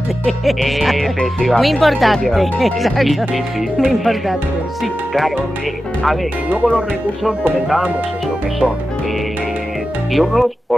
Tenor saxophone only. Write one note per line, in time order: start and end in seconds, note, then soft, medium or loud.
3.28 3.63 F4 medium
3.66 4.06 D#4 medium
4.05 4.63 C#4 medium
4.62 5.38 A#4 medium
6.33 6.68 F4 medium
6.71 7.11 D#4 medium
7.10 7.30 C#4 medium
7.28 7.68 D#4 medium
7.66 8.25 F4 medium
8.23 8.42 G4 medium
8.42 8.95 D4 medium
9.37 9.76 F4 medium
9.74 9.95 D#4 medium
9.94 10.42 D4 medium